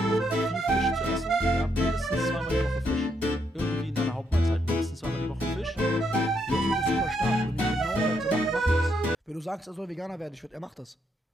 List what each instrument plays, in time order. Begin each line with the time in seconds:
Already playing: upright bass A1, steel-string acoustic guitar E3 G3 C4 E4 A4, accordion A4
0.19 accordion C5
0.31 steel-string acoustic guitar E3 G3 C4 E4 A4, accordion E5
0.54 accordion F5
0.67 upright bass E1, steel-string acoustic guitar E3 G3 C4 E4 A4, accordion G5
0.92 accordion E5
1.04 steel-string acoustic guitar E3 G3 C4 E4 A4
1.20 accordion E5
1.29 accordion F5
1.40 upright bass F1, steel-string acoustic guitar F3 C4 E4 A4
1.76 steel-string acoustic guitar F3 C4 E4 A4, accordion E5
2.01 accordion D5
2.12 upright bass B1, steel-string acoustic guitar F3 C4 E4 A4, accordion C5
2.38 accordion B4
2.49 upright bass C2, steel-string acoustic guitar F3 C4 E4 A4
2.53 accordion C5
2.86 upright bass D2, steel-string acoustic guitar D3 F3 C4 D4 A4
3.21 steel-string acoustic guitar D3 F3 C4 D4 A4
3.58 upright bass A1, steel-string acoustic guitar D3 F3 C4 D4 A4
3.96 steel-string acoustic guitar D3 F3 C4 D4 A4
4.32 upright bass E2, steel-string acoustic guitar E3 G#3 B3 E4 G#4
4.67 steel-string acoustic guitar E3 G#3 B3 E4 G#4
5.03 upright bass B1, steel-string acoustic guitar E3 G#3 B3 E4 G#4
5.40 steel-string acoustic guitar E3 G#3 B3 E4 G#4
5.63 accordion D5
5.76 upright bass A1, steel-string acoustic guitar E3 G3 C4 E4 A4, accordion C5
5.99 accordion E5
6.13 steel-string acoustic guitar E3 G3 C4 E4 A4, accordion G5
6.35 accordion A5
6.49 upright bass E1, steel-string acoustic guitar E3 G3 C4 E4 A4, accordion B5
6.72 accordion G5
6.87 steel-string acoustic guitar E3 G3 C4 E4 A4
7.08 accordion G#5
7.22 upright bass B1, steel-string acoustic guitar B2 F#3 A3 D#4 F#4 B4
7.59 steel-string acoustic guitar B2 F#3 A3 D#4 F#4 B4, accordion F#5
7.81 accordion E5
7.94 upright bass F#1, steel-string acoustic guitar B2 F#3 A3 D#4 F#4 B4, accordion D#5
8.18 accordion C#5
8.31 steel-string acoustic guitar B2 F#3 A3 D#4 F#4 B4, accordion D#5
8.53 accordion B4
8.66 upright bass E2, steel-string acoustic guitar E3 B3 D4 G#4 B4
8.89 accordion G#4
9.04 steel-string acoustic guitar E3 B3 D4 G#4 B4, accordion B4